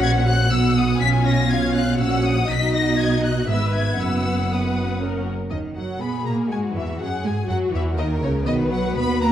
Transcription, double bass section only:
Already playing: A#1
0.52 B1
1.01 B1
2.00 A#1
2.50 B1
3.49 G#1
4.00 F#1
5.52 D#2
5.76 F#2
6.02 B2
6.27 A#2
6.51 G#2
6.75 E2
7.00 F#2
7.24 G#2
7.49 F#2
7.73 E2
7.97 D#2
8.22 C#2
8.47 B1
8.95 D#2

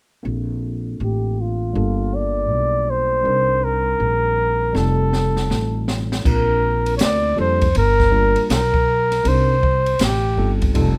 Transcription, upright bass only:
0.25 A#1
1.00 A1
1.75 G1
2.50 B1
3.25 C2
4.00 A#1
4.75 F1
5.50 A1
6.25 A#1
7.00 D2
7.38 F2
7.75 G1
8.36 muted upright bass stroke
8.49 B1
9.25 C2
10.00 A1
10.37 G1
10.76 F1

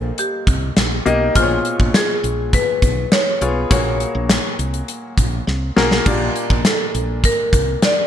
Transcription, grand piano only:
Already playing: A#2 A#3 D#4 G4 D#5
1.06 A#3 D#4 G4 D#5
1.35 A#2 B2 F4 G#4 C5
1.43 C#5
3.41 B3 F4 G#4 C#5
3.70 A#2 A#3 F#4 G#4 C#5
5.76 A#3 F#4 G#4 A#4
6.06 A#2 A#3 D4 F4 D5

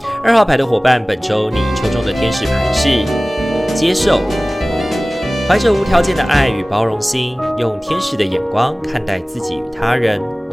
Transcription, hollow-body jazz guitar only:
1.53 C3 G3 B3 E4 G4
1.83 C3 G3 B3 E4 G4
2.13 C3 G3 B3 E4 G4
2.44 C3 G3 B3 E4 G4
2.75 D3 A3 C4 F#4 A4
3.06 D3 A3 C4 F#4 A4
3.37 D3 A3 C4 F#4 A4
3.68 D3 A3 C4 F#4 A4
3.99 D3 F3 B3 D4 G4
4.29 D3 F3 B3 D4 G4
4.60 D3 F3 B3 D4 G4
4.91 D3 F3 B3 D4 G4
5.22 C3 G3 B3 E4 G4
5.53 C3 G3 B3 E4 G4
5.84 C3 G3 B3 E4 G4
6.14 C3 G3 B3 E4 G4
6.33 C3 G3 B3 E4 G4

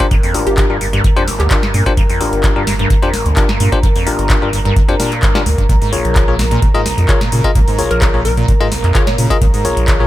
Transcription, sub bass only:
0.11 G1
0.47 G1
1.40 D2
1.74 G2
1.97 G1
2.33 G1
3.26 D2
3.60 G2
3.83 G1
4.19 G1
5.46 D2
5.58 F1
5.69 A#1
6.05 A#1
6.98 F2
7.32 A#2
7.55 A#1
7.91 A#1
8.84 F2
9.18 A#2
9.41 A#1
9.77 A#1

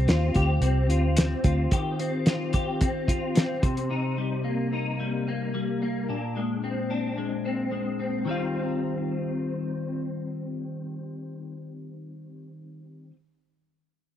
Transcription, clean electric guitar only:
Already playing: D#3 C4 G4
0.08 F4
0.35 G4
0.62 C4
0.89 F4
1.17 C4
1.44 F4
1.72 D#3 G4
1.99 C4
2.26 F4
2.53 G4
2.81 C4
3.08 F4
3.35 C4
3.62 C3
3.90 C3 D#4
4.17 G3
4.44 A#3
4.73 D#4
5.00 G3
5.28 A#3
5.54 G3
5.82 A#3
6.09 A#2 D4
6.36 G#3
6.64 C4
6.90 D4
7.17 G#3
7.45 C4
7.71 G#3
7.99 C4
8.25 D#3 G3 C4
8.30 F4

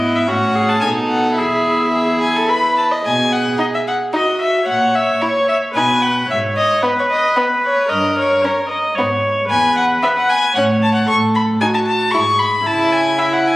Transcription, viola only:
Already playing: B3
0.27 C#4
0.82 D#4
1.36 E4
3.04 G#4
4.13 F#4
4.67 C#5
5.75 B4
6.29 C#5
6.82 B4
7.89 A#4
8.42 C#5
8.69 D#5
8.95 C#5
9.49 B4
10.55 C#5
11.09 A4
11.61 F#4
12.13 G#4
12.66 E4

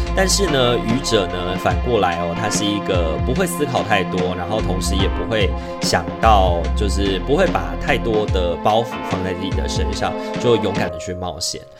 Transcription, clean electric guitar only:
Already playing: A3 D4 F4 A4
0.47 A3 D4 F4 D5
2.35 A#3 D4 F4 A4
4.99 C4 D#4 G4 A4
8.92 A#3 D4 F4 A4

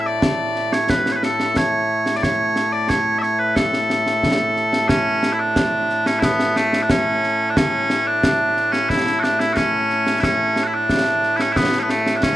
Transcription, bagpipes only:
Already playing: A2 A3
0.06 D5
0.73 C#5
0.90 B4
1.12 B4 C#5
1.23 A4
1.57 C#5
2.16 D5
2.23 C#5
2.72 D5
2.89 C#5
3.19 C#5 E5
3.39 B4
3.56 A4
4.88 C#4
5.33 E4
5.40 D4
6.06 C#4
6.19 E4
6.24 B3
6.56 A3
6.82 D4
6.90 C#4
7.50 D4
7.57 C#4
8.07 D4
8.72 C#4
8.89 E4
9.19 F#4
9.23 D4
9.40 E4
9.53 C#4 F#4
10.21 C#4 E4
10.63 E4 F#4
10.74 D4
11.37 E4
11.41 C#4
11.53 E4
11.57 B3
11.79 B3 C#4
11.90 A3
12.16 D4
12.23 C#4

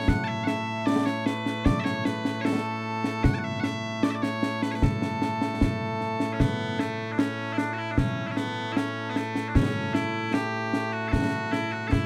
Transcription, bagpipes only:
Already playing: A2 A3
0.09 F#5
0.24 E5 A5
0.44 E5 F#5
0.86 D5
1.06 C#5
1.25 B4
1.65 D5
1.80 E5
1.84 C#5
2.05 B4
2.41 A4 C#5
3.24 F#5
3.34 A5
3.38 F#5
3.44 E5
3.60 E5 F#5
4.03 D5
4.11 E5
4.15 D5
4.23 C#5
4.62 B4
4.71 B4 C#5
4.83 A4
6.33 C#4
6.41 B3
6.79 A3
7.12 D4
7.19 C#4
7.53 E4
7.58 D4
7.73 F#4
7.78 E4
7.91 D4
7.98 C#4
8.27 C#4 E4
8.37 B3
8.72 E4
8.77 C#4
9.10 B3
9.16 A3
9.49 D4
9.55 C#4
9.94 E4
10.33 G4
10.92 F#4
11.08 F#4 A4
11.52 E4
11.72 F#4
11.88 E4 A4

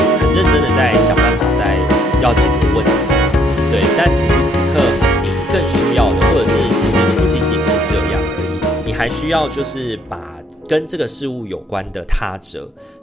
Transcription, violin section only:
Already playing: A#4 F#5 C#6
1.42 F#4 D#5 B5
3.33 F4 C#5 A#5
5.01 C#4 A#4 G#5
7.17 D#5 D#6
9.09 C#5 C#6
10.05 B4 B5

